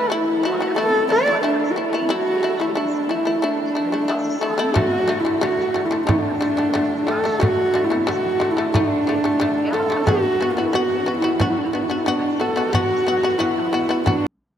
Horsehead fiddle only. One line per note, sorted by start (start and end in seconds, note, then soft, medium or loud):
0.00 0.14 B4 medium
0.12 0.48 E4 medium
0.47 0.78 F#4 medium
0.78 1.09 A4 medium
1.12 1.42 D5 medium
1.45 1.72 D4 medium
1.71 1.79 F#4 medium
1.77 2.12 E4 medium
2.11 2.62 F#4 medium
2.60 2.78 E4 medium
2.77 3.11 D4 medium
3.09 3.45 E4 medium
3.44 4.41 D4 medium
4.42 4.77 A4 medium
4.75 5.21 F#4 medium
5.19 5.43 E4 medium
5.42 5.87 F#4 medium
5.86 6.07 E4 medium
6.08 7.09 D4 medium
7.07 7.41 A4 medium
7.40 7.86 F#4 medium
7.84 8.08 E4 medium
8.06 8.52 F#4 medium
8.51 8.74 E4 medium
8.73 9.74 D4 medium
9.73 10.07 A4 medium
10.05 10.52 F#4 medium
10.50 10.74 E4 medium
10.73 11.17 F#4 medium
11.18 11.44 E4 medium
11.42 11.52 D4 medium
11.50 11.59 E4 medium
11.58 11.67 D4 medium
11.66 11.75 E4 medium
11.73 11.84 D4 medium
11.82 11.90 E4 medium
11.88 11.99 D4 medium
11.98 12.06 E4 medium
12.04 12.41 D4 medium
12.40 12.74 A4 medium
12.72 13.40 F#4 medium
13.38 14.06 E4 medium
14.04 14.27 D4 medium